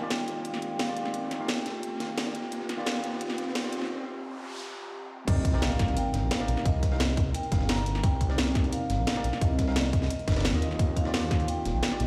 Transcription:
Already playing: D#2 C4 F4 G4, riser
0.01 D#3 A#3 F4 G4 D5
0.10 G5, snare, closed hi-hat
0.28 closed hi-hat
0.45 F5, closed hi-hat
0.54 snare
0.62 closed hi-hat
0.71 G5
0.79 F5, snare, closed hi-hat
0.87 D#3 A#3 F4 G4 D5 F5
0.96 A#1 G5, closed hi-hat
1.05 snare
1.14 D#2, closed hi-hat
1.31 snare, closed hi-hat
1.39 D#3 A#3 F4 G4 F5
1.48 snare, closed hi-hat
1.66 snare, closed hi-hat
1.83 closed hi-hat
2.00 A#1 D#3 A#3 F4 G4 F5, snare, closed hi-hat
2.18 snare, closed hi-hat
2.26 D#3 A#3 F4 G4 D5
2.35 A#1, closed hi-hat
2.52 D#2, closed hi-hat
2.69 snare, closed hi-hat
2.77 D#3 A#3 F4 G4 D5
2.86 snare, closed hi-hat
3.04 closed hi-hat
3.21 closed hi-hat
3.30 snare
3.38 closed hi-hat
3.47 A#1
3.55 snare, closed hi-hat
3.63 D#3 A#3 F4 G4 D5
3.73 closed hi-hat
3.81 snare
3.90 noise sweep
5.27 C2 C3 C4 D#4 A#4 D5 D#5, kick, closed hi-hat, crash, impact
5.45 kick, closed hi-hat
5.52 C3 C4 D#4 A#4 D5 G5, snare
5.62 F5, snare, closed hi-hat, open hi-hat
5.79 kick, snare, closed hi-hat
5.88 closed hi-hat
5.97 G5, closed hi-hat
6.14 G1, snare, closed hi-hat
6.22 A#1
6.31 F5, snare, closed hi-hat
6.39 C3 C4 D#4 A#4 D5, snare
6.48 A#1, closed hi-hat
6.57 snare
6.66 C2 D#5, kick, closed hi-hat
6.83 kick, snare, closed hi-hat
6.91 C3 C4 D#4 A#4 F5, snare
7.00 snare, closed hi-hat
7.17 kick, closed hi-hat
7.34 G5, closed hi-hat
7.43 closed hi-hat
7.51 G1 C3 C4 D#4 A#4 F5, kick, snare, closed hi-hat
7.61 snare
7.69 A#5, snare, closed hi-hat
7.77 C3 C4 D#4 A#4 D5, closed hi-hat
7.86 G1, closed hi-hat
7.95 snare
8.03 C2 G5, kick, closed hi-hat
8.21 kick, closed hi-hat
8.28 C3 C4 D#4 A#4 D5, snare
8.38 snare, closed hi-hat, open hi-hat
8.55 kick, snare, closed hi-hat
8.64 closed hi-hat
8.72 F5, closed hi-hat
8.90 G1, snare, closed hi-hat
8.98 A#1
9.07 snare, closed hi-hat
9.15 C3 C4 D#4 A#4 D5, snare
9.24 A#1, closed hi-hat
9.33 snare
9.41 C2 D#5, kick, closed hi-hat
9.59 kick, snare, closed hi-hat
9.67 C3 C4 D#4 A#4 F5, snare
9.76 D5, snare, closed hi-hat
9.93 D#5, kick, closed hi-hat
10.02 snare
10.10 closed hi-hat
10.19 closed hi-hat
10.28 G1, kick, snare, closed hi-hat, open hi-hat
10.32 C3, snare, open hi-hat
10.36 C4 D#4 A#4 D5, snare, open hi-hat
10.41 snare, open hi-hat
10.45 snare, closed hi-hat
10.52 D#2 D#3 A#3 F4 G4 D#5, closed hi-hat
10.62 F4 G4 D#5, closed hi-hat
10.71 snare
10.79 D#2, kick, closed hi-hat
10.96 F5, kick, closed hi-hat
11.04 D#3 A#3 F4 G4 D5, snare
11.14 snare, closed hi-hat, open hi-hat
11.31 kick, snare, closed hi-hat
11.40 closed hi-hat
11.48 G5, closed hi-hat
11.65 D#1, snare, closed hi-hat
11.74 A#1 G5
11.83 snare, closed hi-hat
11.90 D#3 A#3 F4 G4 D5, snare
12.00 A#1 D#5, closed hi-hat

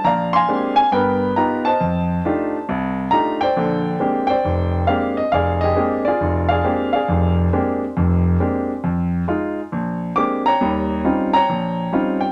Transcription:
0.04 A#1 D5 F5 A#5
0.33 F5 G#5 C6
0.48 G#3 A#3 C4 D4 G4
0.76 G#5
0.92 G2 B3 A#4 B4 G5
1.36 B3 D#4 F4 G4 A#5
1.65 C5 D#5 A5
1.81 F2
2.25 A3 D4 D#4 F4 G4
2.69 C2
3.11 A3 D4 D#4 F4 G4 A#5
3.41 C5 D5 G5
3.56 A#1 D3
4.00 G#3 A#3 C4 D4 G4
4.27 C5 D5 G5
4.45 F1
4.87 G#3 A#3 C4 D4 G4 F5
5.17 D#5
5.32 F1 G#4 D5 F5
5.61 G4 G#4 D#5
5.76 G#3 A#3 C4 D4 G4
6.05 F4 G#4 D5
6.21 F1
6.49 G#4 D5 F5
6.64 G#3 A#3 C4 D4 G4
6.93 G#4 D5 F5
7.08 F1 F2
7.53 G#3 A#3 C4 D4 G4
7.97 F1 F2
8.40 G#3 A#3 C4 D4 G4
8.84 F2
9.28 G#3 D#4 F4
9.72 A#1
10.16 G#3 A#3 C4 D4 G4 D6
10.46 C#5 G5 A#5
10.61 D#2 G3
11.05 G3 C4 C#4 D#4 F4
11.34 C#5 G5 A#5
11.49 A#1
11.92 G3 C4 C#4 D#4 F4
12.21 G5

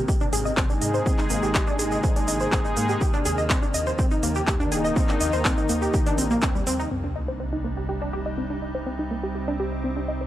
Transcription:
Already playing: C3 D#3 G#3 A#3 C4
0.08 G4, kick, shaker
0.21 D4, shaker
0.33 G#1 G#4, open hi-hat, shaker
0.45 D#5, shaker
0.57 G#1 C4, kick, clap, shaker
0.70 G#3 D4 D#4 G#4, shaker
0.82 G#2 D#5, open hi-hat, shaker
0.94 C5, shaker
1.06 C4, kick, shaker
1.19 D#4, clap, shaker
1.30 G#1 A#3, open hi-hat, shaker
1.43 G#1 G4, shaker
1.54 G4, kick, clap, shaker
1.67 D4, shaker
1.79 G#1 G#4, open hi-hat, shaker
1.91 D#5, shaker
2.03 C4, kick, shaker
2.16 D4, open hi-hat, shaker
2.28 G#1 D#5, open hi-hat, shaker
2.40 G#3 D#4 G#4 C5, shaker
2.52 G#1 C4, kick, clap, shaker
2.65 D#4, shaker
2.77 G#2 A#3, open hi-hat, shaker
2.89 G4, shaker
3.01 D#3 F3 G4, kick, shaker
3.13 D4, shaker
3.25 D#2 G#4, open hi-hat, shaker
3.38 D#2 D#5, shaker
3.50 C4, kick, clap, shaker
3.62 D4, shaker
3.74 D#2 D#5, open hi-hat, shaker
3.87 C5, shaker
3.99 C4, kick, shaker
4.11 D#4, shaker
4.23 D#2 A#3, open hi-hat, shaker
4.35 G4, shaker
4.47 D#2 G4, kick, clap, shaker
4.60 D#3 A#3 D4 D#4, shaker
4.72 D#1 G#4, open hi-hat, shaker
4.84 D#5, shaker
4.96 C4, kick, shaker
5.09 D4, clap, shaker
5.21 D#2 D#5, open hi-hat, shaker
5.33 D#2 C5, shaker
5.45 C4, kick, clap, shaker
5.57 D#4, shaker
5.69 D#2 A#3, open hi-hat, shaker
5.82 G4, shaker
5.94 G4, kick, shaker
6.06 D4, open hi-hat, shaker
6.18 A#1 C4, open hi-hat, shaker
6.31 A#3, shaker
6.42 D#2 C4, kick, clap, shaker
6.55 G3, shaker
6.67 D#2 C4, open hi-hat, shaker
6.79 D#4, shaker
6.91 C2 C3 G3 C4 D4 D#4, sub drop
7.04 D4
7.16 D#5
7.28 C5
7.40 C4
7.53 D#4
7.64 A#3
7.77 G4
7.89 G4
8.02 D4
8.13 G4
8.26 D#5
8.38 C4
8.50 D4
8.62 D#5
8.75 C5
8.86 C4
8.99 D#4
9.11 A#3
9.23 G4
9.35 G4
9.48 D4
9.60 G4
9.72 D#5
9.84 C4
9.97 D4
10.08 D#5
10.21 C5

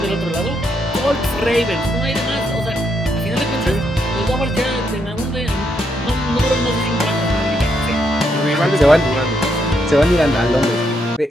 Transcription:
Already playing: A1 C5
0.03 A2 E3, closed hi-hat
0.33 E1 A2 E3, closed hi-hat
0.62 A1 A2 E3 A3 D5, kick, closed hi-hat
0.92 F1 F2 C3 F3, snare, closed hi-hat
1.23 E1 E2 B2 E3, kick, closed hi-hat
1.52 A1 A2 E3 A3 E5, closed hi-hat
1.84 A1 A2 E3, kick, closed hi-hat
2.14 A1 A2 E3 A3, snare, closed hi-hat
2.44 C2 A2 E3, closed hi-hat
2.74 A1 A2 E3 E5, closed hi-hat
3.04 A2 E3 D5, kick, closed hi-hat
3.34 A1 A2 E3 A3 C5, snare, closed hi-hat
3.64 C2 A2 E3 C5, kick, closed hi-hat
3.95 A1 A2 E3 A3, kick, closed hi-hat
4.26 A1 A2 E3, kick, closed hi-hat
4.56 A1 A2 E3 A3, snare, closed hi-hat
4.86 A2 E3, closed hi-hat
5.17 E1 A2 E3, closed hi-hat
5.48 D2 A2 E3 A3, kick, closed hi-hat
5.78 C2 C3 G3 C4, snare, closed hi-hat
6.08 D2 D3 A3 D4, kick, closed hi-hat
6.38 A1 A2 E3 A3 E4 A5, kick, crash
6.43 C5
6.68 A1
6.98 A1, snare, open hi-hat
7.02 E5
7.29 G2 A2 E3 A3, kick
7.59 D2 D3 A3 D4 D5, kick, open hi-hat
7.63 F5
7.90 D2 E5
8.20 D3 D5, snare, open hi-hat
8.50 D3 A3 D4
8.54 E5
8.80 A1 A2 E3 A3 C4 E4, kick, open hi-hat
9.11 A1 C5
9.42 A1, snare, open hi-hat
9.70 G2 A2 E3 A3 A#4, kick
10.01 A#1 A#2 F3 A#3 F4 C5, kick, open hi-hat
10.31 A#1 D5
10.62 A#2, snare, open hi-hat
10.92 A#2 F3 A#3

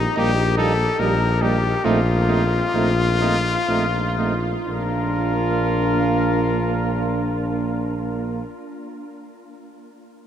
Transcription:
Already playing: D#4
0.16 A#1 G3 A#3 D#4 G4
0.57 G3 A#3 D#4 A4
0.98 A#1 G3 A#3 D#4 A#4
1.41 G3 A#3 D#4 G4
1.84 A#1 A3 C4 D#4 F4
2.28 A3 C4 D#4
2.74 A#1 A3 C4 D#4
3.20 A3 C4 D#4
3.68 A#1 A3 C4 D#4
4.17 A3 C4 D#4
4.68 A#1 A#3 D4 F4 A#4

